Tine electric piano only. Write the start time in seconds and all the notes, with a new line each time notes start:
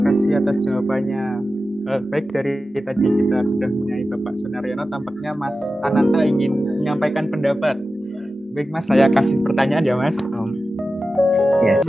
0.00 G#3 C4
0.05 D#4 F4
0.09 G4
2.97 G#3 C4
3.01 D#4 F4
3.06 G#4
5.47 D5 F5
5.62 C5 D#5
5.84 G#4 C5
5.93 G#3 B3
5.98 D#4 F#4
6.02 A#4
8.89 G#3 B3
8.94 D#4 F#4
8.99 A#4
10.79 D#5
11.02 F5
11.15 F#5
11.39 G#4 B4 G#5
11.53 B4 D#5 A#5
11.76 G#4 B4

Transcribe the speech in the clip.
kasih atas jawabannya. Eh, baik dari tadi kita sudah menyanyi Bapak Sunaryono, tampaknya Mas Ananta ingin menyampaikan pendapat. Baik Mas, saya kasih pertanyaan ya Mas. Um, ya,